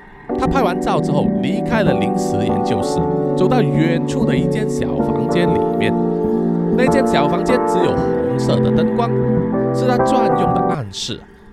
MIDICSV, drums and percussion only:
0, 0, Header, 1, 2, 480
1, 0, Start_track
1, 0, Key_signature, 1, "minor"
1, 0, Tempo, 625000
1, 235, Time_signature, 4, 2, 24, 8
1, 8252, End_track
2, 0, Start_track
2, 0, Title_t, "Drums"
2, 238, Note_on_c, 9, 69, 38
2, 314, Note_off_c, 9, 69, 0
2, 358, Note_on_c, 9, 64, 61
2, 364, Note_on_c, 9, 69, 19
2, 435, Note_off_c, 9, 64, 0
2, 440, Note_off_c, 9, 69, 0
2, 478, Note_on_c, 9, 69, 69
2, 555, Note_off_c, 9, 69, 0
2, 603, Note_on_c, 9, 69, 27
2, 680, Note_off_c, 9, 69, 0
2, 720, Note_on_c, 9, 69, 38
2, 796, Note_off_c, 9, 69, 0
2, 845, Note_on_c, 9, 69, 17
2, 922, Note_off_c, 9, 69, 0
2, 957, Note_on_c, 9, 69, 73
2, 958, Note_on_c, 9, 63, 68
2, 1034, Note_off_c, 9, 69, 0
2, 1035, Note_off_c, 9, 63, 0
2, 1082, Note_on_c, 9, 69, 27
2, 1159, Note_off_c, 9, 69, 0
2, 1199, Note_on_c, 9, 69, 37
2, 1276, Note_off_c, 9, 69, 0
2, 1320, Note_on_c, 9, 63, 72
2, 1324, Note_on_c, 9, 69, 17
2, 1397, Note_off_c, 9, 63, 0
2, 1400, Note_off_c, 9, 69, 0
2, 1426, Note_on_c, 9, 64, 71
2, 1439, Note_on_c, 9, 69, 71
2, 1503, Note_off_c, 9, 64, 0
2, 1516, Note_off_c, 9, 69, 0
2, 1564, Note_on_c, 9, 69, 28
2, 1640, Note_off_c, 9, 69, 0
2, 1678, Note_on_c, 9, 69, 39
2, 1755, Note_off_c, 9, 69, 0
2, 1909, Note_on_c, 9, 63, 59
2, 1920, Note_on_c, 9, 69, 66
2, 1986, Note_off_c, 9, 63, 0
2, 1997, Note_off_c, 9, 69, 0
2, 2045, Note_on_c, 9, 69, 25
2, 2122, Note_off_c, 9, 69, 0
2, 2161, Note_on_c, 9, 69, 39
2, 2237, Note_off_c, 9, 69, 0
2, 2284, Note_on_c, 9, 64, 64
2, 2286, Note_on_c, 9, 69, 19
2, 2361, Note_off_c, 9, 64, 0
2, 2363, Note_off_c, 9, 69, 0
2, 2402, Note_on_c, 9, 69, 68
2, 2479, Note_off_c, 9, 69, 0
2, 2526, Note_on_c, 9, 69, 30
2, 2603, Note_off_c, 9, 69, 0
2, 2642, Note_on_c, 9, 69, 43
2, 2719, Note_off_c, 9, 69, 0
2, 2767, Note_on_c, 9, 69, 18
2, 2843, Note_off_c, 9, 69, 0
2, 2874, Note_on_c, 9, 63, 65
2, 2883, Note_on_c, 9, 69, 72
2, 2951, Note_off_c, 9, 63, 0
2, 2960, Note_off_c, 9, 69, 0
2, 3006, Note_on_c, 9, 69, 27
2, 3083, Note_off_c, 9, 69, 0
2, 3123, Note_on_c, 9, 69, 41
2, 3200, Note_off_c, 9, 69, 0
2, 3233, Note_on_c, 9, 63, 76
2, 3246, Note_on_c, 9, 69, 19
2, 3310, Note_off_c, 9, 63, 0
2, 3322, Note_off_c, 9, 69, 0
2, 3352, Note_on_c, 9, 64, 68
2, 3359, Note_on_c, 9, 69, 81
2, 3429, Note_off_c, 9, 64, 0
2, 3436, Note_off_c, 9, 69, 0
2, 3485, Note_on_c, 9, 69, 28
2, 3562, Note_off_c, 9, 69, 0
2, 3600, Note_on_c, 9, 69, 39
2, 3677, Note_off_c, 9, 69, 0
2, 3723, Note_on_c, 9, 69, 20
2, 3800, Note_off_c, 9, 69, 0
2, 3835, Note_on_c, 9, 63, 55
2, 3840, Note_on_c, 9, 69, 63
2, 3912, Note_off_c, 9, 63, 0
2, 3916, Note_off_c, 9, 69, 0
2, 3964, Note_on_c, 9, 69, 28
2, 4041, Note_off_c, 9, 69, 0
2, 4077, Note_on_c, 9, 69, 41
2, 4153, Note_off_c, 9, 69, 0
2, 4203, Note_on_c, 9, 69, 20
2, 4206, Note_on_c, 9, 64, 64
2, 4280, Note_off_c, 9, 69, 0
2, 4283, Note_off_c, 9, 64, 0
2, 4318, Note_on_c, 9, 69, 74
2, 4395, Note_off_c, 9, 69, 0
2, 4444, Note_on_c, 9, 69, 31
2, 4521, Note_off_c, 9, 69, 0
2, 4556, Note_on_c, 9, 69, 43
2, 4633, Note_off_c, 9, 69, 0
2, 4682, Note_on_c, 9, 69, 19
2, 4759, Note_off_c, 9, 69, 0
2, 4793, Note_on_c, 9, 63, 68
2, 4800, Note_on_c, 9, 69, 72
2, 4870, Note_off_c, 9, 63, 0
2, 4877, Note_off_c, 9, 69, 0
2, 4924, Note_on_c, 9, 69, 28
2, 5001, Note_off_c, 9, 69, 0
2, 5041, Note_on_c, 9, 69, 41
2, 5118, Note_off_c, 9, 69, 0
2, 5163, Note_on_c, 9, 63, 71
2, 5165, Note_on_c, 9, 69, 19
2, 5240, Note_off_c, 9, 63, 0
2, 5242, Note_off_c, 9, 69, 0
2, 5281, Note_on_c, 9, 64, 76
2, 5282, Note_on_c, 9, 69, 81
2, 5358, Note_off_c, 9, 64, 0
2, 5359, Note_off_c, 9, 69, 0
2, 5405, Note_on_c, 9, 69, 31
2, 5482, Note_off_c, 9, 69, 0
2, 5521, Note_on_c, 9, 69, 42
2, 5598, Note_off_c, 9, 69, 0
2, 5643, Note_on_c, 9, 69, 20
2, 5720, Note_off_c, 9, 69, 0
2, 5758, Note_on_c, 9, 63, 61
2, 5759, Note_on_c, 9, 69, 75
2, 5834, Note_off_c, 9, 63, 0
2, 5836, Note_off_c, 9, 69, 0
2, 5881, Note_on_c, 9, 69, 28
2, 5958, Note_off_c, 9, 69, 0
2, 5999, Note_on_c, 9, 69, 41
2, 6075, Note_off_c, 9, 69, 0
2, 6123, Note_on_c, 9, 69, 19
2, 6124, Note_on_c, 9, 64, 65
2, 6200, Note_off_c, 9, 69, 0
2, 6201, Note_off_c, 9, 64, 0
2, 6237, Note_on_c, 9, 69, 72
2, 6314, Note_off_c, 9, 69, 0
2, 6363, Note_on_c, 9, 69, 28
2, 6440, Note_off_c, 9, 69, 0
2, 6477, Note_on_c, 9, 69, 41
2, 6554, Note_off_c, 9, 69, 0
2, 6602, Note_on_c, 9, 69, 21
2, 6679, Note_off_c, 9, 69, 0
2, 6716, Note_on_c, 9, 63, 70
2, 6718, Note_on_c, 9, 69, 74
2, 6792, Note_off_c, 9, 63, 0
2, 6795, Note_off_c, 9, 69, 0
2, 6841, Note_on_c, 9, 69, 27
2, 6918, Note_off_c, 9, 69, 0
2, 6958, Note_on_c, 9, 69, 39
2, 7035, Note_off_c, 9, 69, 0
2, 7080, Note_on_c, 9, 63, 74
2, 7083, Note_on_c, 9, 69, 18
2, 7157, Note_off_c, 9, 63, 0
2, 7160, Note_off_c, 9, 69, 0
2, 7193, Note_on_c, 9, 64, 70
2, 7198, Note_on_c, 9, 69, 77
2, 7270, Note_off_c, 9, 64, 0
2, 7274, Note_off_c, 9, 69, 0
2, 7323, Note_on_c, 9, 69, 28
2, 7400, Note_off_c, 9, 69, 0
2, 7437, Note_on_c, 9, 69, 44
2, 7513, Note_off_c, 9, 69, 0
2, 7562, Note_on_c, 9, 69, 21
2, 7639, Note_off_c, 9, 69, 0
2, 7675, Note_on_c, 9, 69, 69
2, 7678, Note_on_c, 9, 63, 58
2, 7752, Note_off_c, 9, 69, 0
2, 7755, Note_off_c, 9, 63, 0
2, 7802, Note_on_c, 9, 69, 28
2, 7879, Note_off_c, 9, 69, 0
2, 7916, Note_on_c, 9, 69, 41
2, 7992, Note_off_c, 9, 69, 0
2, 8039, Note_on_c, 9, 64, 62
2, 8041, Note_on_c, 9, 69, 20
2, 8115, Note_off_c, 9, 64, 0
2, 8118, Note_off_c, 9, 69, 0
2, 8155, Note_on_c, 9, 69, 70
2, 8231, Note_off_c, 9, 69, 0
2, 8252, End_track
0, 0, End_of_file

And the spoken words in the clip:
他拍完照之后离开了临时研究室，走到远处的一间小房间里面。那间小房间只有红色的灯光，是他专用的暗室，